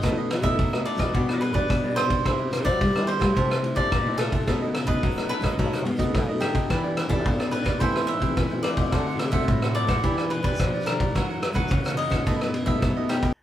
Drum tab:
RD |x-xxx-xxx-xxx-xx|x-xxx-xxx-xxx-xx|x-xxx-xxx-xxx-xx|x-xxx-xxx-xxx-xx|
SD |r-r--r-r-r--r-r-|r-r--r-r-r--r-r-|r-r--r-r-r--r-r-|r-r--r-r-r--r-r-|
BD |o--oo--oo--oo--o|o--oo--oo--oo--o|o--oo--oo--oo--o|o--oo--oo--oo--o|

RD |x-xxx-xxx-xxx-xx|x-xxx-xxx-xxx-xx|
SD |r-r--r-r-r--r-r-|r-r--r-r-r--r-r-|
BD |o--oo--oo--oo--o|o--oo--oo--oo--o|